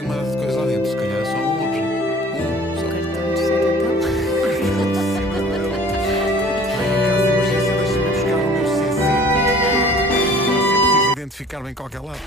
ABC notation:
X:1
M:3/4
L:1/8
Q:1/4=81
K:C
V:1 name="Violin"
c3 g e2 | d2 c2 z c | B3 f e2 | d2 B2 z2 |
[K:Gphr] g f2 d' =b2 |]
V:2 name="Cello"
z2 G2 A G | A G3 A G | D2 E F G A | B2 G F E D |
[K:Gphr] =B2 G F G2 |]
V:3 name="Grand piano"
C,, [G,EG] [G,EG] [G,EG] [G,EG] [G,EG] | E,, [G,EG] [G,EG] [G,EG] [G,EG] [G,EG] | G,, [G,DG] [G,DG] [G,DG] [G,DG] [G,DG] | B,,, [G,DG] [G,DG] [G,DG] [G,DG] [G,DG] |
[K:Gphr] D,, [G,=B,G] [G,B,G] [G,B,G] [G,B,G] [G,B,G] |]